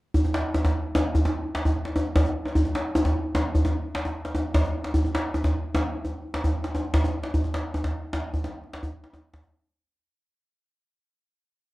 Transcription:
0.14 djembe bass
0.24 djembe tone
0.34 djembe slap
0.55 djembe slap, djembe tone
0.65 djembe slap, djembe bass
0.95 djembe slap, djembe tone
1.15 djembe slap, djembe bass
1.25 djembe slap, djembe tone
1.55 djembe slap
1.65 djembe tone, djembe bass
1.76 djembe slap
1.85 djembe slap
1.96 djembe tone
2.05 djembe slap
2.16 djembe slap, djembe bass
2.25 djembe tone
2.35 djembe slap
2.45 djembe slap
2.55 djembe bass
2.65 djembe tone
2.75 djembe slap
2.95 djembe slap, djembe tone
3.05 djembe slap, djembe bass
3.35 djembe slap, djembe tone
3.55 djembe slap, djembe bass
3.65 djembe slap, djembe tone
3.95 djembe slap
4.05 djembe tone
4.15 djembe slap
4.25 djembe slap
4.35 djembe tone
4.45 djembe slap
4.55 djembe slap, djembe bass
4.64 djembe tone
4.75 djembe slap
4.84 djembe slap
4.94 djembe bass
5.04 djembe tone
5.15 djembe slap
5.34 djembe slap, djembe tone
5.44 djembe slap, djembe bass
5.75 djembe slap, djembe tone
6.05 djembe tone
6.34 djembe slap
6.44 djembe tone, djembe bass
6.54 djembe slap
6.64 djembe slap
6.74 djembe tone
6.84 djembe slap
6.94 djembe slap, djembe bass
7.04 djembe tone
7.23 djembe slap
7.34 djembe slap, djembe bass
7.44 djembe tone
7.54 djembe slap
7.74 djembe tone
7.84 djembe slap, djembe bass
7.94 djembe slap
8.13 djembe slap, djembe tone
8.24 djembe slap
8.34 djembe slap, djembe bass
8.44 djembe slap, djembe tone
8.54 djembe slap
8.64 djembe slap
8.74 djembe slap
8.83 djembe tone, djembe bass
9.04 djembe slap
9.13 djembe tone
9.34 djembe slap, djembe bass
9.43 djembe slap, djembe tone
9.53 djembe slap

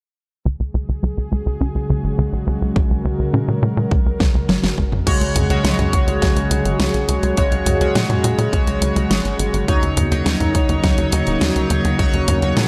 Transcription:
0.45 C#2 C#3 F#3 G#3 F#4 G#4
0.60 C#2
0.74 C#2
0.89 C#2
1.03 C#2 F#3
1.18 C#2
1.31 C#2 G#3
1.46 C#2
1.61 C#2 C#4
1.75 C#2
1.89 C#2 C#3
2.04 G#1
2.18 C#2 C#3
2.33 B1
2.47 C#2
2.62 C#2
2.76 B1 F#3 A#4, kick
2.90 C#2
3.04 C#2 G#3
3.19 C#2
3.33 A#2 C#4
3.48 A#2
3.62 A#2 C#3
3.77 A#2
3.91 C#2 C#3, kick
4.06 C#2
4.20 C#2, kick, snare
4.35 C#2
4.49 G#1 F#3, snare
4.63 G#1, snare
4.78 G#1 G#3, kick
4.92 G#1, mid tom
5.06 C#2 C#3 F#3 G#3 F#4 G#4 C#5, kick, closed hi-hat, crash
5.21 C#2, closed hi-hat
5.36 C#2, closed hi-hat, mid tom
5.50 C#2 C#3 G#3 F#4 C#5, closed hi-hat
5.64 C#2, snare, closed hi-hat
5.79 C#2, closed hi-hat, mid tom
5.93 C#2, kick, closed hi-hat
6.07 C#2, closed hi-hat
6.22 C#2, kick, snare, closed hi-hat
6.36 C#2, closed hi-hat
6.51 C#2, closed hi-hat
6.65 G#1, closed hi-hat
6.80 C#2, snare, closed hi-hat
6.94 B1, closed hi-hat
7.08 C#2, closed hi-hat
7.23 C#2, closed hi-hat
7.37 B1 C#3 G#3 F#4 C#5, kick, closed hi-hat
7.52 C#2, closed hi-hat
7.66 C#2, closed hi-hat, mid tom
7.81 C#2 C#3 G#3 F#4 C#5, closed hi-hat
7.95 A#2, snare, closed hi-hat
8.10 A#2, closed hi-hat, mid tom
8.24 A#2, closed hi-hat
8.38 A#2, closed hi-hat
8.53 C#2, kick, closed hi-hat
8.67 C#2, closed hi-hat
8.82 C#2, closed hi-hat
8.96 C#2, closed hi-hat
9.10 G#1, snare, closed hi-hat
9.25 G#1, closed hi-hat
9.39 G#1, closed hi-hat
9.54 G#1, closed hi-hat
9.68 D#2 F#3 A#3 D#4 F#4 C#5, kick, closed hi-hat
9.83 D#2, closed hi-hat
9.97 D#2, closed hi-hat, mid tom
10.11 D#2 F#3 D#4 C#5, closed hi-hat
10.26 D#2, snare, closed hi-hat
10.40 D#2, closed hi-hat, mid tom
10.55 D#2, kick, closed hi-hat
10.69 D#2, closed hi-hat
10.84 D#2, kick, snare, closed hi-hat
10.98 D#2, closed hi-hat
11.12 D#2, closed hi-hat
11.27 D#1, closed hi-hat
11.41 D#2, snare, closed hi-hat
11.56 C#2, closed hi-hat
11.70 D#2, closed hi-hat
11.85 D#2, closed hi-hat
11.99 C#2 F#3 C#4 D#4 C#5, kick, closed hi-hat
12.14 D#2, closed hi-hat
12.28 D#2, closed hi-hat, mid tom
12.42 D#2 F#3 D#4 C#5, closed hi-hat
12.57 A#2, snare, closed hi-hat

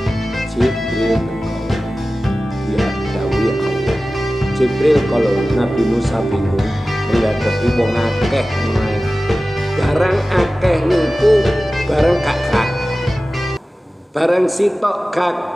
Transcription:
Already playing: C4
0.05 A1 E3 A3 C4 E4 A4, kick, closed hi-hat
0.33 A1 C4 C5, open hi-hat
0.60 A1 A3 C4 E4 A4 E5, kick, snare, closed hi-hat
0.88 A1 E3, open hi-hat
1.01 A2 E3 A3 C4 E4 A4
1.15 A1 C4, kick, closed hi-hat
1.28 A3 C4 E4 A4
1.42 A1 E4, open hi-hat
1.69 A1 C4, kick, snare, closed hi-hat
1.83 A3 C4 E4 A4
1.97 B1 E3, open hi-hat
2.23 C2 E3 G3 D4 E4 G4, kick, closed hi-hat
2.51 C2 D4, open hi-hat
2.78 C2 G3 D4 E4 G4, kick, snare, closed hi-hat
3.05 C2 C4 A4, open hi-hat
3.19 C3 G3 D4 E4 G4
3.32 C2 D4 G4, kick, closed hi-hat
3.46 D4 E4 G4
3.60 C2 G4, open hi-hat
3.86 C2 D4, kick, snare, closed hi-hat
4.01 D4 E4 G4
4.14 B1 C4 G4, open hi-hat
4.41 C2 E3 G3 D4 E4 G4, kick, closed hi-hat
4.68 C2 D4, open hi-hat
4.95 C2 G3 D4 E4 G4, kick, snare, closed hi-hat
5.23 C2 C4, open hi-hat
5.36 C3 G3 D4 E4 G4
5.50 C2 D4, kick, closed hi-hat
5.63 D4 E4 G4
5.77 C2 G4, open hi-hat
6.04 C2 D4, kick, snare
6.18 D4 E4 G4
6.31 F#1 C4, mid tom
6.45 floor tom
6.58 G1 B3, kick, crash
6.85 G1 B3 G4, open hi-hat
7.12 G1 G4, kick, snare, closed hi-hat
7.40 G1 D4 B4, open hi-hat
7.67 G1 B3, kick, closed hi-hat
7.94 G1 C4, open hi-hat
8.08 D4
8.21 G1 B3 A4, kick, snare, closed hi-hat
8.49 F#1 D4 G4, open hi-hat
8.75 G1 B3, kick, closed hi-hat
9.02 G1 B3 A4, open hi-hat
9.29 G1 G4 B4, kick, snare, closed hi-hat
9.56 G1 D4, open hi-hat
9.70 A4
9.83 G1 B3 B4, kick, closed hi-hat
10.10 G1 D4, open hi-hat
10.23 G4
10.37 G1 B3 E4, kick, snare, closed hi-hat
10.64 C2 E3, kick, crash
10.91 E3 D5, closed hi-hat
11.18 C2 C4, open hi-hat
11.45 C2 G4, kick, snare, closed hi-hat
11.72 C2 D4 C5, open hi-hat
11.99 C2 C4 D5, kick, closed hi-hat
12.26 C2 D4, open hi-hat
12.53 C2 C4 B4, kick, snare, closed hi-hat
12.80 B1 C4, open hi-hat
12.94 D4
13.07 C2 E3 A4, kick, closed hi-hat
13.34 C2 C4 G4, open hi-hat

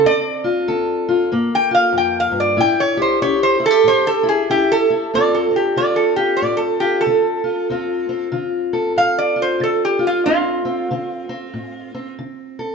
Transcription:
0.05 D2 C4 D5
0.44 F4
0.68 D3 A4
1.09 F4
1.32 G2 A#3
1.55 G5
1.71 F4 F5
1.93 F2
1.98 G5
2.20 F5
2.32 G2
2.40 D5
2.57 A2 E4 G5
2.80 C#5
2.97 G4
3.02 C5
3.22 C#4 G4 C#5
3.43 C5
3.60 E4
3.66 A4
3.70 G4
3.84 A2
3.88 C5
4.07 A4
4.23 E4
4.29 G#4
4.50 C#4 E4 G4
4.72 A4
4.90 E4
5.14 D2 C4 F4 A4 D5
5.34 A4
5.51 C4
5.56 G4
5.76 D3 F4 D5
5.96 A4
6.16 F4 G4
6.37 D5
6.42 A2
6.57 A4
6.80 F4 G4
7.01 A4
7.06 D3
7.44 F4
7.70 D2 C4 F4
8.09 C4
8.32 D3 F4
8.73 A4
8.96 A2 F5
9.18 D5
9.36 F4
9.42 C5
9.60 D3 A4
9.85 G4
9.99 F4
10.07 F4
10.26 D2 C4 F4
10.65 C4
10.91 D3 C4
11.29 C4
11.54 A2
11.95 C4
12.19 D3
12.59 A4

